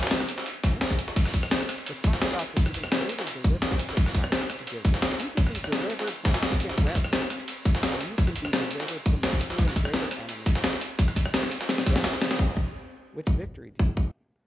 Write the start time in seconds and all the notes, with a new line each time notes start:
0.03 cross-stick, snare, ride
0.07 snare, ride
0.11 snare, closed hi-hat, ride
0.20 cross-stick, snare, ride
0.28 closed hi-hat, ride
0.38 snare
0.46 closed hi-hat, ride
0.64 kick, snare, closed hi-hat, ride
0.81 snare, closed hi-hat, ride
0.90 kick, snare
0.99 closed hi-hat, ride
1.08 snare
1.16 kick, closed hi-hat, crash, ride
1.25 cross-stick, snare
1.34 kick, closed hi-hat, ride
1.43 cross-stick
1.51 snare, closed hi-hat, ride
1.61 cross-stick
1.69 cross-stick, closed hi-hat, ride
1.78 ride
1.86 closed hi-hat, ride
2.04 kick, closed hi-hat, ride
2.13 snare
2.22 snare, closed hi-hat, ride
2.31 snare
2.39 closed hi-hat, ride
2.57 kick, closed hi-hat, ride
2.66 cross-stick, ride
2.74 closed hi-hat, ride
2.84 cross-stick
2.92 snare, closed hi-hat, ride
3.01 cross-stick, ride
3.09 closed hi-hat, ride
3.19 snare
3.27 closed hi-hat, ride
3.44 kick, closed hi-hat
3.62 snare, closed hi-hat, ride
3.71 kick, snare
3.79 closed hi-hat, ride
3.89 snare
3.97 kick, closed hi-hat, ride
4.06 cross-stick, snare
4.15 kick, closed hi-hat, ride
4.24 cross-stick
4.32 snare, closed hi-hat, ride
4.41 cross-stick
4.50 cross-stick, closed hi-hat, ride
4.59 ride
4.67 closed hi-hat, ride
4.85 kick, closed hi-hat, ride
4.94 snare
5.02 snare, closed hi-hat, ride
5.11 snare
5.20 closed hi-hat, ride
5.37 kick, closed hi-hat, ride
5.47 cross-stick, ride
5.55 closed hi-hat, ride
5.64 cross-stick
5.72 snare, closed hi-hat, ride
5.82 cross-stick, ride
5.90 closed hi-hat, ride
5.99 snare
6.07 closed hi-hat, ride
6.25 kick, snare, closed hi-hat, ride
6.34 snare, ride
6.43 snare, closed hi-hat, ride
6.52 kick, snare
6.60 closed hi-hat, ride
6.69 snare
6.78 kick, closed hi-hat, ride
6.87 cross-stick, snare
6.95 kick, closed hi-hat, ride
7.04 cross-stick
7.13 snare, closed hi-hat, ride
7.22 cross-stick
7.30 cross-stick, closed hi-hat, ride
7.40 ride
7.48 closed hi-hat, ride
7.65 kick, closed hi-hat, ride
7.75 snare
7.83 snare, closed hi-hat, ride
7.92 snare
8.01 closed hi-hat, ride
8.18 kick, closed hi-hat, ride
8.27 cross-stick, ride
8.36 closed hi-hat, ride
8.45 cross-stick
8.53 snare, closed hi-hat, ride
8.62 cross-stick, ride
8.71 closed hi-hat, ride
8.80 snare
8.88 closed hi-hat, ride
9.06 kick, closed hi-hat
9.23 snare, closed hi-hat, ride
9.33 kick, snare
9.41 closed hi-hat, ride
9.50 snare
9.58 kick, closed hi-hat, ride
9.68 cross-stick, snare
9.76 kick, closed hi-hat, ride
9.85 cross-stick
9.94 snare, closed hi-hat, ride
10.03 cross-stick
10.11 cross-stick, closed hi-hat, ride
10.20 ride
10.29 closed hi-hat, ride
10.46 kick, closed hi-hat, ride
10.55 snare
10.64 snare, closed hi-hat, ride
10.73 snare
10.81 closed hi-hat, ride
10.99 kick, closed hi-hat, ride
11.08 cross-stick, ride
11.16 kick, closed hi-hat, ride
11.26 cross-stick
11.34 snare, closed hi-hat, ride
11.43 cross-stick, snare, ride
11.51 closed hi-hat, ride
11.61 snare
11.69 snare, closed hi-hat, ride
11.78 snare
11.86 kick, snare, closed hi-hat, ride
11.96 snare
12.04 snare, closed hi-hat, ride
12.13 snare
12.22 snare, closed hi-hat, ride
12.31 snare
12.39 kick
12.57 kick
13.27 kick
13.79 kick
13.97 kick